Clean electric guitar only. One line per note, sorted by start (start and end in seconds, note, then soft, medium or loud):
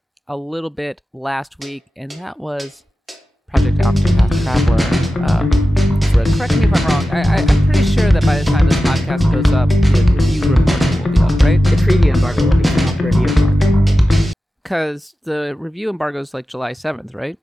3.56 3.70 D3 medium
3.80 3.95 G3 medium
4.05 4.20 F3 medium
4.31 4.45 E3 medium
4.54 4.62 D3 medium
4.68 4.82 E3 medium
4.91 5.06 E3 medium
5.16 5.31 F3 medium
5.41 5.48 D3 medium
5.51 5.66 D3 medium
5.76 5.91 G3 medium
6.25 6.40 E3 medium
6.50 6.58 D3 medium
6.63 6.78 E3 medium
6.89 7.03 E3 medium
7.12 7.27 F3 medium
7.38 7.44 D3 medium
7.49 7.64 D3 medium
7.74 7.88 G3 medium
7.98 8.13 F3 medium
8.23 8.38 E3 medium
8.48 8.55 D3 medium
8.62 8.76 E3 medium
8.85 9.00 E3 medium
9.10 9.24 F3 medium
9.34 9.41 D3 medium
9.45 9.59 D3 medium
9.71 9.85 G3 medium
9.94 10.09 F3 medium
10.19 10.33 E3 medium
10.43 10.51 D3 medium
10.57 10.71 E3 medium
10.81 10.96 E3 medium
11.06 11.20 F3 medium
11.30 11.37 D3 medium
11.42 11.56 D3 medium
11.66 11.81 F3 medium
11.90 12.04 F3 medium
12.14 12.29 E3 medium
12.38 12.46 D3 medium
12.52 12.66 E3 medium
12.75 12.90 E3 medium
13.00 13.15 F3 medium
13.25 13.32 D3 medium
13.37 13.51 D3 medium
13.62 13.76 G3 medium
14.10 14.25 E3 medium